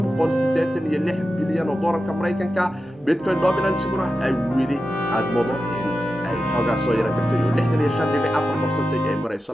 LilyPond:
<<
  \new Staff \with { instrumentName = "Cornet" } { \time 6/8 \key c \minor \tempo 4. = 78 f'8. ees'8. d'4. | d'2~ d'8 r8 | c''4. ees'4 f'8 | g'4. b'4. |
c''4. ees'4 g'8 | aes'4. c''4. | }
  \new Staff \with { instrumentName = "Trumpet" } { \time 6/8 \key c \minor c''4. fis'4. | g'2~ g'8 r8 | ees'4. g4 aes8 | b4. d'4. |
ees'4. g4 bes8 | c'4. ees'4. | }
  \new Staff \with { instrumentName = "French horn" } { \time 6/8 \key c \minor c'4. fis4. | g2~ g8 r8 | c'4. c'4. | d'4. d'4. |
c'4. c'4. | c'4. c'4. | }
  \new Staff \with { instrumentName = "Trombone" } { \clef bass \time 6/8 \key c \minor c4. c4. | b,4. b,8 c8 d8 | ees4. ees4. | f4. f4. |
ees4. ees4. | ees4. ees4. | }
  \new Staff \with { instrumentName = "Tuba" } { \clef bass \time 6/8 \key c \minor aes,,4. a,,4. | g,,2~ g,,8 r8 | c,2. | b,,2. |
c,4. bes,,4. | aes,,2. | }
>>